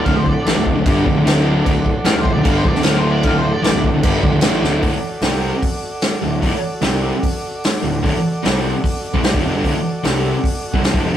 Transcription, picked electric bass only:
X:1
M:4/4
L:1/16
Q:1/4=150
K:Dmix
V:1 name="Picked electric bass" clef=bass
D,,, D,,,2 z A,,, D,,,2 D,,, G,,,2 D,,, D,,, D,,,4 | D,,, D,,,2 z A,,, D,,,2 D,,, G,,,2 D,,, D,,, D,,,4 | D,,, D,,,2 z A,,, D,,,2 D,,, G,,,2 D,,, D,,, A,,,2 D,,,2 | D,,, z3 C,,3 z6 z D,,,2 |
D,,, z3 C,,3 z6 z D,,,2 | D,,, z3 C,,3 z4 C,, C,, D,,, =F,,, G,,, | D,,, z3 C,,3 z4 C,, C,, D,,, =F,,, G,,, |]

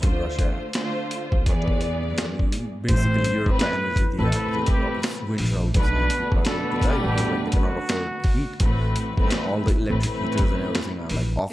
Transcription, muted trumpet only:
X:1
M:4/4
L:1/16
Q:"Swing 16ths" 1/4=84
K:Ephr
V:1 name="Muted trumpet"
z16 | [K:Ador] c4 B3 A3 G2 z4 | B4 A3 G3 F6 | z16 |]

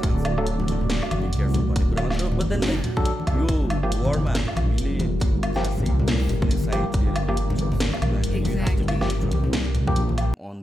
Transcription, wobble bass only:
X:1
M:4/4
L:1/16
Q:"Swing 16ths" 1/4=139
K:Gm
V:1 name="Wobble bass" clef=bass
D,,,8- D,,, z ^F,,,2 C,,4 | D,,,6 ^F,,,4 z4 C,,2 | G,,,8- G,,, z B,,,2 F,,,4 | G,,,6 C,,4 G,,,4- G,,, z |
G,,,8- G,,, z B,,,2 F,,,4 | G,,,6 C,,4- C,, B,,,4- B,,, |]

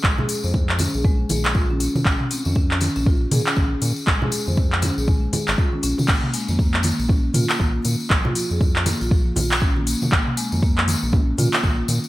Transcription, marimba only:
X:1
M:4/4
L:1/16
Q:"Swing 16ths" 1/4=119
K:Bbm
V:1 name="Marimba"
A, A A c z2 D A A, z A z F D D z | z2 C D D z D D F z A D D z3 | A, A A c z2 D A A, z A z F D D z | B, z A, B, B, z B, B, D z F B, B, z3 |
F, F F A z2 B, F F, z F z D B, B, z | z2 A, B, B, z B, B, D z F B, B, z3 |]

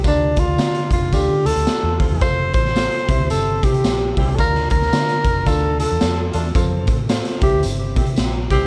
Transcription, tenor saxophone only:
X:1
M:4/4
L:1/8
Q:"Swing" 1/4=111
K:F
V:1 name="Tenor saxophone"
D F2 F G A2 z | c c3 A G2 z | B B3 A A2 z | z3 G z3 G |]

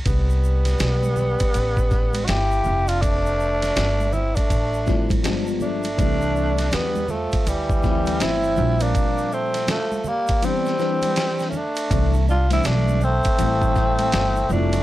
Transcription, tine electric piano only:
X:1
M:4/4
L:1/16
Q:"Swing 16ths" 1/4=81
K:C
V:1 name="Tine electric piano"
z16 | z8 z2 [F,G,A,CE]2 [F,G,_A,B,D]3 z | [E,G,A,CD]4- [E,G,A,CD] z4 z [E,G,A,C_E=E]4 [_B,,F,G,CD]2- | [_B,,F,G,CD]4 z4 [E,G,=B,CD]2 [E,G,CDB]4 z2 |
[E,G,A,CD]2 z [E,G,A,CD]3 z2 [E,G,A,CE]4- [E,G,A,CE] z [F,G,A,CE]2 |]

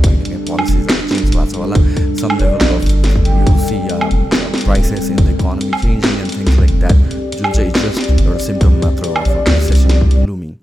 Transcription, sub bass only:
X:1
M:4/4
L:1/16
Q:"Swing 16ths" 1/4=140
K:Cdor
V:1 name="Sub bass" clef=bass
G,,, z4 z F,,, z4 G,,, D,,, z3 | G,,, z4 z F,,, z B,,,2 G,,,6 | G,,, z4 z F,,, z4 G,,, D,,, z3 | G,,, z4 z F,,, z4 z C,,2 F,,,2 |
C,, z4 z B,,, z4 C,, G,,, z3 | C,, z4 z B,,, z D,,2 C,,6 |]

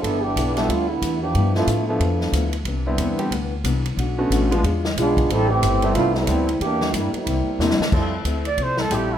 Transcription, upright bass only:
X:1
M:4/4
L:1/8
Q:"Swing" 1/4=182
K:C
V:1 name="Upright bass" clef=bass
G,,,2 B,,,2 D,,2 E,,2 | G,,2 A,,2 F,,2 D,,2 | C,,2 E,,2 D,,2 C,,2 | B,,,2 A,,,2 E,,2 B,,,2 |
A,,,2 G,,,2 C,,2 D,,2 | E,,2 G,, z C,, z E,, z | [K:F] F,,2 D,,2 C,,2 B,,,2 |]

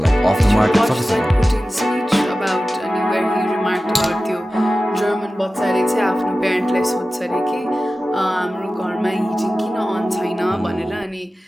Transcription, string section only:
X:1
M:4/4
L:1/8
Q:"Swing 16ths" 1/4=87
K:F#m
V:1 name="String section"
[B,DFA]3 [B,DFA] z [B,DFA] [B,DFA] [B,DFA] | [A,EFG]3 [A,EFG] z [A,EFG]2 z | [B,DFA]3 [B,DFA] z [B,DFA] [B,DFA] [B,DFA] | [A,EFG]8 |]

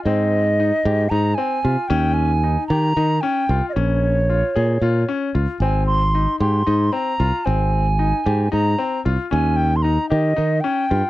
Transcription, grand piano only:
X:1
M:7/8
L:1/8
Q:1/4=114
K:Ab
V:1 name="Grand piano"
C2 E G E C F | D2 E G E D F | D2 F A F D F | C2 E G E C F |
C2 E G E C F | D2 E G E D F |]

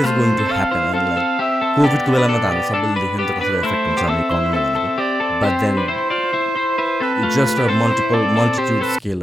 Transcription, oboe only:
X:1
M:4/4
L:1/8
Q:1/4=134
K:Flyd
V:1 name="Oboe"
c2 f2 f2 e2 | d d4- d z B | c2 e2 e2 d2 | c c6 B- |
B2 c2 d2 c B |]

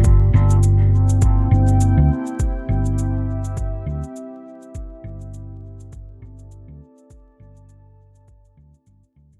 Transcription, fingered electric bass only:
X:1
M:4/4
L:1/16
Q:"Swing 16ths" 1/4=102
K:Cmix
V:1 name="Fingered electric bass" clef=bass
G,,,2 G,,,8 G,,,3 D,, z2 | z2 G,,,8 D,, z4 z | z2 G,,,8 G,,,3 D,, z2 | z2 G,,,8 D,, z G,,, z D,, G,,, |]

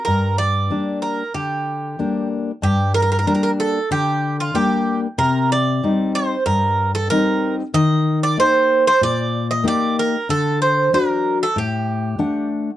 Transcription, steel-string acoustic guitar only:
X:1
M:4/4
L:1/8
Q:1/4=94
K:Gm
V:1 name="Steel-string acoustic guitar"
G,,2 [G,B,D]2 D,2 [G,B,D]2 | G,,2 [G,B,D]2 D,2 [G,B,D]2 | C,2 [G,CE]2 G,,2 [G,CE]2 | E,2 [B,EG]2 B,,2 [B,EG]2 |
D,2 [^F,D^F]2 A,,2 [A,D^f]2 |]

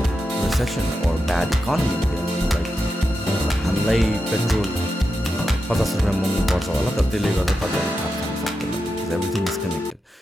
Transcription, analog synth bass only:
X:1
M:4/4
L:1/16
Q:"Swing 16ths" 1/4=121
K:Dm
V:1 name="Analog synth bass" clef=bass
D,, z2 D,,, D,, z A,,, z D,,2 A,,, z3 C,, z | D,, z2 D,,, D,, z A,,, z A,,, G,, G,, D,,3 A,,, A,,, | B,,, z2 B,, B,,, z F,, z B,,,2 F,, z3 F,,, z | F,, z2 F,,, F,, z C,, z C,, A,, A,, F,, F,,, z3 |
z16 |]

